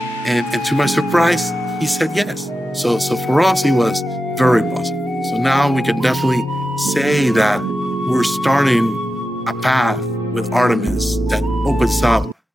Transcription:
Already playing: B2 A3 B3 C#4 E4 A4 A5, downlifter
0.27 G#5
0.84 C#3 F#3 A#3 C#4 F#4 A#4
0.88 D#4 G#4
1.28 F#5
2.47 D#5
2.87 F#5
4.07 F5
4.44 F3 C4 C#4 C5, swell
4.48 D#4 F#4
4.56 G#4
5.07 F#5
5.67 G#5
6.00 C6
6.07 A#5
6.47 B5
6.85 G3 B3 D4 F#4 A4
7.27 C#6
7.64 A#2 F#3 A#3 C#4 F4 G#4
7.68 F4 G#4
10.84 A1 B2 A3 B3 C#4 A4
10.88 E4 G#4
10.96 A4
11.28 A5
11.42 A#5
11.47 B5
11.67 A5
12.07 B5

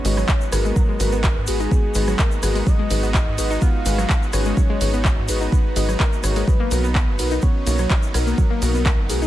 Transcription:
Already playing: G#3 B3 D#4 F#4 C#5, impact
0.05 G#1 G#3 D#4 F#4 G#4 B4, open hi-hat, shaker
0.17 F#3, cross-stick, shaker
0.29 kick, clap, shaker
0.41 shaker
0.52 G#1 D#4 F#4 G#4 A#4 B4, cross-stick, open hi-hat, shaker
0.65 G#3, shaker
0.76 F#3, kick, shaker
0.89 G#3
1.00 G#1 D#4 F#4 G#4 B4, open hi-hat, shaker
1.12 B3, shaker
1.24 kick, clap, shaker
1.36 G#2
1.47 G#1 D#4 F#4 G#4 B4, open hi-hat, shaker
1.60 D#4, shaker
1.71 B3, kick, shaker
1.94 G#1 G#3 D#4 F#4 G#4 B4, open hi-hat, shaker
2.08 F#3, cross-stick, shaker
2.19 A#4, kick, clap, shaker
2.31 shaker
2.43 G#1 D#4 F#4 G#4 B4, cross-stick, open hi-hat, shaker
2.55 G#3, open hi-hat, shaker
2.67 F#3 D#5, kick, shaker
2.79 G#3
2.90 G#1 D#4 F#4 G#4 B4, open hi-hat, shaker
3.03 B3, shaker
3.14 D#5, kick, clap, shaker
3.27 G#2
3.38 G#1 D#4 F#4 G#4 B4, open hi-hat, shaker
3.50 D#4, shaker
3.61 B3 F5, kick, shaker
3.86 G#1 G#3 D#4 F#4 G#4 B4, open hi-hat, shaker
3.98 F#3, cross-stick, shaker
4.09 kick, clap, shaker
4.23 shaker
4.33 G#1 D#4 F#4 G#4 B4 C#5, cross-stick, open hi-hat, shaker
4.45 G#3, shaker
4.57 F#3, kick, shaker
4.70 G#3
4.81 G#1 D#4 F#4 G#4 B4, open hi-hat, shaker
4.93 B3, shaker
5.05 kick, clap, shaker
5.17 G#2
5.28 G#1 D#4 F#4 G#4 B4, open hi-hat, shaker
5.41 D#4, shaker
5.52 B3, kick, shaker
5.76 G#1 G#3 D#4 F#4 G#4 D#5, open hi-hat, shaker
5.89 F#3, cross-stick, shaker
6.00 A#4, kick, clap, shaker
6.13 shaker
6.23 G#1 D#4 F#4 G#4 C#5, cross-stick, open hi-hat, shaker
6.36 G#3, open hi-hat, shaker
6.47 F#3 B3 B4, kick, shaker
6.60 A#3
6.71 B1 B3 D#4 F#4 A#4, open hi-hat, shaker
6.84 B3, shaker
6.95 B4, kick, clap, shaker
7.08 F#1
7.19 B1 B3 D#4 F#4 A#4, open hi-hat, shaker
7.31 D#4, shaker
7.42 B3 C#5, kick, shaker
7.66 B1 A#3 B3 D#4 F#4 A#4, open hi-hat, shaker
7.78 F#3, cross-stick, shaker
7.90 kick, clap, shaker
8.03 shaker
8.14 B1 B3 D#4 F#4 A#4, cross-stick, open hi-hat, shaker
8.27 A#3, shaker
8.38 F#3, kick, shaker
8.50 A#3
8.62 B1 B3 D#4 F#4 A#4, open hi-hat, shaker
8.74 B3, shaker
8.85 kick, clap, shaker
8.98 F#1
9.09 B1 B3 D#4 F#4 G#4 A#4, open hi-hat, shaker
9.22 D#4, shaker

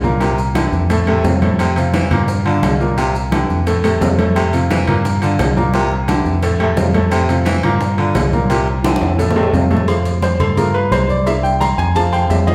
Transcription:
Already playing: C2
0.03 A#2 A#3 A#4, high conga, maracas
0.20 A#2 C3 A#3 A#4, high bongo, high conga, high timbale, maracas
0.38 high bongo, high conga, maracas
0.55 D3 E3 E4 G4, high bongo, high conga, high timbale, low timbale, maracas
0.72 F2, high bongo, high conga, maracas
0.90 A2 A3 A4, high bongo, high conga, high timbale, maracas
1.07 A2 C3 A3 A4, high conga, high timbale
1.24 F2 C3 C4 F4, high bongo, low bongo, high conga, low timbale, maracas
1.42 A2 A3 A4, high bongo, high conga, high timbale, maracas
1.59 C3, high bongo, high conga, high timbale, maracas
1.76 C3 C4 F4, high conga, high timbale, maracas
1.94 E3, high bongo, high conga, high timbale, low timbale, maracas
2.11 G2 A#2 A#3 A#4, high conga, low conga, high timbale, maracas
2.28 high bongo, high conga, maracas
2.46 D3 D4 F4, high conga, high timbale
2.63 C2, high bongo, low bongo, high conga, high timbale, low timbale, maracas
2.80 A#2 A#3 A#4, maracas
2.97 A#2 C3 A#3 A#4, high bongo, high timbale, maracas
3.15 high bongo, high conga, maracas
3.31 D3 E3 E4 G4, high bongo, high conga, high timbale, low timbale, maracas
3.50 F2, high bongo, high conga, maracas
3.67 A2 A3 A4, high bongo, high conga, high timbale, maracas
3.84 A2 C3 A3 A4, high conga, high timbale, maracas
4.01 F2 C3 C4 F4, high bongo, low bongo, high conga, low timbale, maracas
4.18 A2 A3 A4, high bongo, high conga, high timbale, maracas
4.36 C3, high bongo, high conga, high timbale, maracas
4.53 C3 C4 F4, high conga, high timbale, maracas
4.71 E3, high bongo, high conga, high timbale, low timbale, maracas
4.87 G2 A#2 A#3 A#4, high conga, low conga, high timbale, maracas
5.05 high bongo, high conga, maracas
5.22 D3 D4 F4, high conga, high timbale, maracas
5.39 C2, high bongo, low bongo, high conga, high timbale, low timbale, maracas
5.57 A#2 A#3 A#4, high conga, maracas
5.73 A#2 C3 A#3 A#4, high bongo, high conga, high timbale, maracas
5.91 high bongo, high conga
6.08 D3 E3 E4 G4, high bongo, high conga, high timbale, low timbale, maracas
6.25 F2, high bongo, high conga, maracas
6.43 A2 A3 A4, high bongo, high conga, high timbale, maracas
6.59 A2 C3 A3 A4, high conga, high timbale
6.77 F2 C3 C4 F4, high bongo, low bongo, high conga, low timbale, maracas
6.94 A2 A3 A4, high bongo, high conga, high timbale, maracas
7.11 C3, high bongo, high conga, high timbale, maracas
7.29 C3 C4 F4, high conga, high timbale, maracas
7.46 E3, high bongo, high conga, high timbale, low timbale, maracas
7.63 G2 A#2 A#3 A#4, high conga, low conga, high timbale, maracas
7.81 high bongo, high conga, maracas
7.98 D3 D4 F4, high conga, high timbale
8.15 C2, high bongo, low bongo, high conga, high timbale, low timbale, maracas
8.33 A#2 A#3 A#4, high conga, maracas
8.50 A#2 C3 A#3 A#4, high bongo, high timbale, maracas
8.67 high bongo, high conga
8.84 D3 E3 E4 G4, high bongo, high conga, high timbale, maracas
8.96 high bongo
9.01 F2, high conga, high timbale, maracas
9.18 A2 A3 A4, low bongo, high conga, maracas
9.31 low bongo
9.36 A2 C3 A3 A4, high conga, low timbale
9.53 F2 C3 C4 F4, high conga, low timbale, maracas
9.71 A2 A3 A4, high conga, low timbale, maracas
9.77 low bongo
9.87 A3 C4 F4, cowbell, high conga, low agogo, maracas
10.05 cowbell, high conga, maracas
10.22 C5, cowbell, high conga, low timbale, low agogo, maracas
10.40 G2 A4, cowbell, high conga, low conga, low agogo, maracas
10.57 A3 A#3 F4 A#4, cowbell, high conga, low conga, maracas
10.74 B4, high conga, low agogo
10.91 C2 C5, cowbell, high conga, low timbale, low agogo, maracas
11.09 D5, high conga, maracas
11.26 A#3 D4 E4 E5, cowbell, low agogo, maracas
11.43 G5, high conga, maracas
11.61 A#5, cowbell, high conga, low timbale, low agogo, maracas
11.78 F2 G#5, cowbell, high conga, maracas
11.95 A3 C4 F4 A5, cowbell, high conga, low agogo, maracas
12.13 G5, high conga, low agogo, maracas
12.30 F2 E5, cowbell, high conga, low timbale, maracas
12.47 A3 C4 F4 D#5, cowbell, high conga, low agogo, maracas

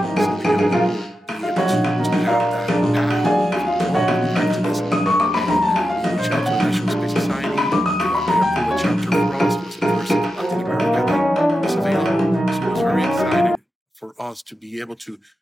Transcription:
Already playing: G#1
0.03 D#3 D#4 E4 D#5, high conga, short guiro
0.16 G#1 D#4 F#4 G#4, low bongo, high conga, high timbale, long guiro, claves
0.44 G#1 D#4 F#4 G#4, low bongo, high conga, high timbale, long guiro, claves
0.58 G#1 D#4 F#4 G#4, low bongo, high conga, high timbale, long guiro, claves
0.72 A#1 F4 G#4 A#4, low bongo, high conga, high timbale, long guiro, claves
1.29 high bongo, high conga, high timbale, long guiro, claves
1.42 F4 F5, high bongo, high conga
1.56 F#4 C#5 D#5 F#5, high bongo, high conga, high timbale, low timbale, short guiro
1.70 A#1 F#3 C#4 F4, high bongo, short guiro
1.84 high bongo, high conga, low conga, high timbale, long guiro, claves
1.98 D#4 F#4 A#4 D#5, high conga, low conga
2.12 A#1, high bongo, low bongo, high conga, high timbale, low timbale, short guiro, claves
2.26 F4 A#4 D5 F5, high bongo, high timbale, short guiro
2.40 high bongo, high conga, high timbale, long guiro
2.54 high bongo, high conga
2.68 D4 G#4 A#4 D5, high bongo, high conga, high timbale, low timbale, short guiro, claves
2.82 A#2 G#3 D4 F4, high bongo, short guiro
2.97 high bongo, high conga, high timbale, long guiro
3.10 F#4 F#5, high conga, high timbale, claves
3.24 D#2 G#4 D5 F5 G#5, high bongo, low bongo, high conga, low timbale, short guiro
3.38 high bongo, high conga, short guiro
3.52 F#3 C#4 F4, high bongo, high conga, high timbale, long guiro, claves
3.66 F4 F5, high bongo, high conga
3.80 high bongo, high conga, high timbale, low timbale, short guiro
3.94 A#1 F#4 C#5 D#5 F#5, high bongo, short guiro
4.08 F#3 C#4 F4, high bongo, high conga, low conga, high timbale, long guiro, claves
4.22 high conga, low conga
4.35 A#1 D#4 F#4 A#4 D#5, high bongo, low bongo, high conga, high timbale, low timbale, short guiro, claves
4.50 high bongo, high conga, high timbale, short guiro
4.63 G#3 D4 F4, high bongo, high conga, high timbale, long guiro
4.77 high bongo, high conga, high timbale
4.92 D#6, high bongo, high conga, short guiro, claves
5.06 F2 C#6, high bongo, high timbale, short guiro
5.20 D6, high bongo, high conga, low timbale, long guiro
5.34 B5, high conga, low timbale, claves
5.48 D#2 A#5, high bongo, low bongo, high conga, low timbale, short guiro
5.62 A5, high bongo, high conga, low timbale, short guiro
5.75 F#3 C#4 F4 G#5, high bongo, high conga, high timbale, long guiro, claves
5.89 F5, high bongo, high conga
6.04 D#5, high bongo, high conga, high timbale, low timbale, short guiro
6.17 A#1 C5, high bongo, short guiro
6.31 C#5, high bongo, high conga, low conga, high timbale, long guiro, claves
6.46 F#5, high conga, low conga
6.59 A#1, high bongo, low bongo, high conga, high timbale, low timbale, short guiro, claves
6.74 high bongo, high conga, high timbale, short guiro
6.88 G#3 D4 F4, high bongo, high conga, high timbale, long guiro
7.02 high bongo, high conga
7.16 high bongo, high conga, high timbale, low timbale, short guiro, claves
7.29 D2, high bongo, short guiro
7.44 G#3 D4 F4, high bongo, high conga, high timbale, long guiro
7.57 B5, high conga, high timbale, claves
7.71 D#2 D6, high bongo, low bongo, high conga, low timbale, short guiro
7.86 D#6, high bongo, high conga, short guiro
8.00 F#3 C#4 F4 C#6, high bongo, high conga, high timbale, long guiro, claves
8.14 B5, high bongo, high conga
8.28 A#5, high bongo, high conga, high timbale, low timbale, short guiro
8.41 D#2 G5, high bongo, high conga, short guiro
8.56 G#5, high bongo, high conga, low conga, high timbale, long guiro, claves
8.70 F#3 C#4 F4 C#5, high conga
8.84 A#1, high bongo, low bongo, high conga, high timbale, low timbale, short guiro, claves
8.98 high bongo, high conga, high timbale, short guiro
9.11 A#1 F4 G#4 A#4, low bongo, high conga, high timbale, long guiro, claves
9.39 A#1 F4 G#4 A#4, low bongo, high conga, high timbale, long guiro, claves
9.81 A#1 F4 G#4 A#4, low bongo, high conga, high timbale, long guiro, claves
10.09 A#1 F4 G#4 A#4, low bongo, high conga, high timbale, long guiro, claves
10.23 high bongo, high conga, high timbale, claves
10.37 F3 F#3 F#4 A#4, high conga, high timbale
10.51 F#3, high bongo, high conga
10.65 A#1 D#3 D#4 D#5, high conga
10.80 A#3, high bongo, high conga, high timbale, claves
10.93 F#3 B3 F#4 A#4, high conga, high timbale
11.07 E2 D#3 C#4 D#4 D#5, high bongo, low bongo, high conga, high timbale, claves
11.21 high conga
11.35 E3 D4 E4 E5, high bongo, high conga, high timbale
11.49 C#4, high bongo, high conga, high timbale
11.63 G3 B3 G4 B4, high bongo, high conga, high timbale, claves
11.77 A1 G3, high conga
11.92 E3 F#3 E4 E5, high bongo, high conga, high timbale
12.05 E3 G3 G4 A4, high bongo, high conga, high timbale, claves
12.19 B1, high bongo, low bongo, high conga
12.34 D#3 D#4 D#5, high bongo, high conga
12.48 high bongo, high conga, high timbale, claves
12.62 F#3 G#3 F#4 A#4, high conga, high timbale
12.75 A#3, high bongo, high conga
12.89 F#2 D#3 B3 D#4 D#5, high conga
13.04 C#4, high bongo, high conga, high timbale, claves
13.17 F#3 D#4 F#4 A#4, high conga, high timbale
13.31 G#2 D#3 D#4 F4 D#5, high bongo, low bongo, high conga, high timbale, claves
13.46 F4, high conga

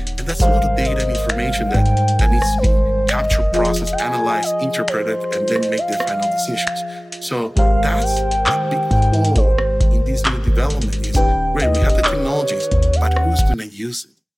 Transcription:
Already playing: D#1 D#3 B3 D#4 G4 C#5, downlifter
0.07 closed hi-hat
0.18 closed hi-hat
0.29 closed hi-hat
0.39 G#1 G3 G#3 A#4 C5 F5, kick, closed hi-hat
0.85 D#5, closed hi-hat
1.00 closed hi-hat
1.15 closed hi-hat
1.29 F5, finger snap, closed hi-hat
1.69 F#5
1.74 G#2 G5, kick, closed hi-hat
1.86 closed hi-hat
1.97 closed hi-hat
2.08 closed hi-hat
2.19 G#1 G#5, kick, closed hi-hat
2.42 cross-stick
2.58 B4
2.64 G#1 C5, kick, closed hi-hat
3.08 D#5, finger snap, closed hi-hat
3.31 F1, kick
3.53 F3 F4 G#4 D#5, closed hi-hat
3.65 closed hi-hat
3.76 closed hi-hat
3.87 closed hi-hat
3.92 G5
3.98 G#5, closed hi-hat
4.43 D#5, closed hi-hat
4.88 C5, finger snap, closed hi-hat
5.33 closed hi-hat
5.48 closed hi-hat
5.56 cross-stick
5.63 closed hi-hat
5.77 F5, closed hi-hat
5.92 closed hi-hat
6.00 cross-stick
6.07 closed hi-hat
6.22 closed hi-hat
6.67 finger snap, closed hi-hat
7.12 closed hi-hat
7.56 G#1 G#3 G4 A#4 C5 F5, kick, closed hi-hat
8.02 G5, closed hi-hat
8.16 closed hi-hat
8.31 closed hi-hat
8.46 D#3, clap, closed hi-hat
8.91 G#2 G5, kick, closed hi-hat
9.02 closed hi-hat
9.13 closed hi-hat
9.25 closed hi-hat
9.36 G#1 C5, kick, closed hi-hat
9.58 cross-stick
9.81 G#1, kick, closed hi-hat
10.25 clap, closed hi-hat
10.47 G#1, kick
10.70 closed hi-hat
10.81 closed hi-hat
10.93 closed hi-hat
11.04 closed hi-hat
11.14 D#1 D#3 C#4 D#4 G4 B4 G5, kick, closed hi-hat
11.60 D#2 D#5, closed hi-hat
11.75 closed hi-hat
11.82 D#1, kick
11.90 closed hi-hat
12.04 C#5, clap, closed hi-hat
12.49 closed hi-hat
12.60 closed hi-hat
12.71 D#2, kick, closed hi-hat
12.83 closed hi-hat
12.93 F#5, closed hi-hat
13.16 cross-stick
13.39 D#1, kick, closed hi-hat

